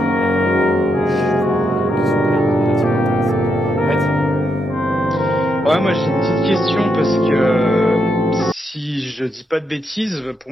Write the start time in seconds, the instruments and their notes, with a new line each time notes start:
Already playing: tuba F#1, trombone C#3, flugelhorn A#3, trombone section C#4, cornet A#4
0.45 flugelhorn G#3, trombone section F#4
0.93 trombone C3, flugelhorn G#3, cornet G#4
1.42 cornet F#4
1.89 tuba G1, trombone A#2, flugelhorn G3, trombone section D4, cornet A#4
2.37 cornet A4
2.83 flugelhorn A#3, trombone section C4, cornet G4
3.29 cornet A4
3.77 trombone D3, cornet A#4
4.69 trombone E3, flugelhorn C4, cornet C5
5.17 cornet A#4
5.62 tuba A1, trombone F3, flugelhorn C4, cornet A4
6.07 flugelhorn C#4
6.55 trombone section F3, trombone A3, flugelhorn C4, cornet F#4
7.01 cornet F4
7.49 flugelhorn C4, cornet A4
8.41 trombone A3, cornet F#4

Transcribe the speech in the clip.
euh, enfin voilà, et qui sont quand même relativement intéressantes. Ouais, Dim. Ouais, moi j'ai une petite question parce que si je dis pas de bêtises, pour